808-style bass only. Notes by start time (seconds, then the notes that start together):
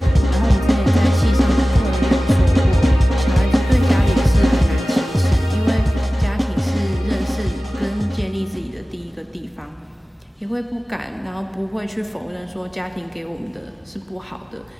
Already playing: F2
0.15 C2
0.86 F2
1.22 C2
2.29 F2
2.82 C2
3.72 F2
4.08 A#1
4.25 A#1
4.61 C2
5.14 F2
5.86 C2
6.57 F2
6.93 C2
8.00 F2
8.53 C2
9.42 F2
9.61 G1